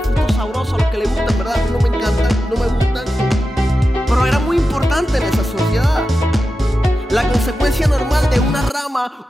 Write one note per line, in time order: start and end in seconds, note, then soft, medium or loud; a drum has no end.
0.00 0.15 F#1 loud
0.00 0.76 A4 medium
0.00 0.76 C#5 medium
0.00 0.78 F#5 medium
0.00 0.76 C#6 medium
0.00 closed hi-hat medium
0.16 0.27 F#1 medium
0.16 0.24 D#4 medium
0.16 kick medium
0.16 closed hi-hat soft
0.29 kick loud
0.29 snare loud
0.29 closed hi-hat medium
0.54 0.65 F#1 medium
0.54 closed hi-hat medium
0.67 0.78 F#1 medium
0.67 closed hi-hat soft
0.79 0.88 E4 loud
0.79 2.79 G#4 medium
0.79 2.79 B4 medium
0.79 6.81 E5 medium
0.79 2.79 B5 medium
0.79 kick loud
0.79 closed hi-hat medium
1.05 1.15 E1 medium
1.05 1.52 G#3 medium
1.05 1.52 B3 medium
1.05 1.52 E4 medium
1.05 1.52 G#4 medium
1.05 open hi-hat loud
1.17 1.28 E1 medium
1.17 1.25 E4 medium
1.17 closed hi-hat soft
1.30 kick loud
1.30 snare loud
1.30 clap medium
1.30 closed hi-hat medium
1.55 1.66 E1 loud
1.55 2.03 G#3 medium
1.55 2.02 B3 medium
1.55 1.63 E4 medium
1.55 2.03 E4 medium
1.55 2.02 G#4 loud
1.55 clap medium
1.55 open hi-hat medium
1.68 1.78 E1 medium
1.68 closed hi-hat soft
1.80 kick loud
1.80 closed hi-hat medium
1.93 2.01 E4 medium
2.05 2.16 B1 medium
2.05 2.53 G#3 medium
2.05 2.53 B3 medium
2.05 2.53 E4 medium
2.05 2.53 G#4 medium
2.05 open hi-hat loud
2.18 2.29 B1 medium
2.18 2.26 E4 medium
2.18 closed hi-hat soft
2.31 kick loud
2.31 snare loud
2.31 clap medium
2.31 closed hi-hat medium
2.56 2.67 E1 loud
2.56 3.03 C3 medium
2.56 3.03 G3 medium
2.56 3.03 C4 medium
2.56 3.03 E4 medium
2.56 3.03 G4 loud
2.56 open hi-hat medium
2.69 2.79 E1 medium
2.69 closed hi-hat medium
2.81 4.81 G4 medium
2.81 2.89 G4 loud
2.81 4.81 C5 medium
2.81 4.81 C6 medium
2.81 kick loud
2.81 closed hi-hat medium
3.06 3.17 C2 medium
3.06 3.54 C3 medium
3.06 3.54 G3 medium
3.06 3.54 C4 medium
3.06 3.54 E4 medium
3.06 3.54 G4 medium
3.06 open hi-hat loud
3.19 3.30 C2 medium
3.19 3.27 G4 loud
3.19 snare soft
3.19 closed hi-hat soft
3.32 kick loud
3.32 snare loud
3.32 clap medium
3.32 closed hi-hat medium
3.57 3.68 C2 medium
3.57 4.04 C3 medium
3.57 4.04 G3 medium
3.57 4.04 C4 medium
3.57 4.04 E4 medium
3.57 4.04 G4 loud
3.57 3.65 G4 medium
3.57 open hi-hat medium
3.70 3.80 C2 medium
3.70 closed hi-hat medium
3.82 kick loud
3.82 closed hi-hat medium
3.95 4.03 G4 medium
4.07 4.18 C2 loud
4.07 4.55 C3 medium
4.07 4.55 G3 medium
4.07 4.55 C4 medium
4.07 4.55 E4 medium
4.07 4.55 G4 medium
4.07 open hi-hat loud
4.20 4.31 C2 medium
4.20 4.28 G4 medium
4.20 kick medium
4.20 closed hi-hat soft
4.33 kick loud
4.33 snare loud
4.33 clap medium
4.33 closed hi-hat medium
4.58 4.68 G1 medium
4.58 5.05 A2 medium
4.58 5.05 A3 medium
4.58 5.05 C#4 medium
4.58 5.05 E4 medium
4.58 5.05 F#4 loud
4.58 open hi-hat medium
4.70 4.81 G1 medium
4.70 closed hi-hat medium
4.83 4.91 E4 loud
4.83 6.83 A4 medium
4.83 7.82 C#5 medium
4.83 7.82 C#6 medium
4.83 kick loud
4.83 closed hi-hat medium
5.08 5.19 A1 medium
5.08 5.56 A2 medium
5.08 5.56 A3 medium
5.08 5.56 C#4 medium
5.08 5.56 E4 medium
5.08 5.56 A4 medium
5.08 open hi-hat loud
5.21 5.31 A1 medium
5.21 5.29 E4 medium
5.21 closed hi-hat medium
5.33 kick loud
5.33 snare loud
5.33 clap medium
5.33 closed hi-hat medium
5.58 5.69 A1 medium
5.58 6.06 A2 medium
5.58 6.06 A3 medium
5.58 6.06 C#4 medium
5.58 5.66 E4 medium
5.58 6.06 E4 medium
5.58 6.06 A4 loud
5.58 clap medium
5.58 open hi-hat medium
5.71 5.82 A1 medium
5.71 closed hi-hat medium
5.84 kick loud
5.84 closed hi-hat medium
5.96 6.04 E4 medium
6.09 6.20 E2 loud
6.09 6.56 A2 medium
6.09 6.56 A3 medium
6.09 6.56 C#4 medium
6.09 6.56 E4 medium
6.09 6.56 A4 medium
6.09 open hi-hat loud
6.21 6.32 E2 medium
6.21 6.29 E4 medium
6.21 closed hi-hat medium
6.34 kick loud
6.34 snare loud
6.34 clap medium
6.34 closed hi-hat medium
6.59 6.70 A1 medium
6.59 7.07 A3 medium
6.59 7.07 C#4 medium
6.59 7.07 F#4 medium
6.59 7.07 G#4 loud
6.59 open hi-hat loud
6.72 6.83 A1 medium
6.72 closed hi-hat medium
6.84 6.93 F#4 loud
6.84 7.84 A4 medium
6.84 7.84 F#5 medium
6.84 kick loud
6.84 closed hi-hat medium
7.10 7.20 F#1 loud
7.10 7.57 A3 medium
7.10 7.57 C#4 medium
7.10 7.57 F#4 medium
7.10 7.57 A4 medium
7.10 open hi-hat loud
7.23 7.33 F#1 medium
7.23 7.31 F#4 medium
7.23 snare soft
7.35 kick loud
7.35 snare loud
7.35 clap medium
7.35 closed hi-hat medium
7.60 7.71 F#1 medium
7.60 8.08 B2 medium
7.60 8.08 B3 medium
7.60 8.08 D#4 medium
7.60 7.68 F#4 medium
7.60 8.08 F#4 medium
7.60 8.08 B4 loud
7.60 open hi-hat medium
7.73 7.84 F#1 medium
7.73 closed hi-hat medium
7.85 8.69 B4 medium
7.85 8.69 D#5 medium
7.85 8.69 F#5 medium
7.85 8.69 D#6 medium
7.85 kick loud
7.85 closed hi-hat medium
7.98 8.06 F#4 medium
7.98 closed hi-hat soft
8.11 8.21 B1 loud
8.11 8.34 B2 medium
8.11 8.34 B3 medium
8.11 8.34 D#4 medium
8.11 8.34 F#4 medium
8.11 8.34 C#5 loud
8.11 open hi-hat loud
8.23 8.34 B1 medium
8.23 8.31 D#4 medium
8.23 kick medium
8.23 closed hi-hat soft
8.36 kick loud
8.36 snare loud
8.36 clap medium
8.36 closed hi-hat medium
8.36 high tom medium
8.49 closed hi-hat soft
8.49 high tom medium
8.61 8.69 A1 medium
8.61 8.69 B3 medium
8.61 8.69 D#4 medium
8.61 8.69 F#4 medium
8.61 8.69 C#5 medium
8.61 open hi-hat medium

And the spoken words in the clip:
fruto sabroso a los que le gustan, ¿verdad? A mí no me encantan, no me gustan. Pero era muy importante en esa sociedad. La consecuencia normal de una rama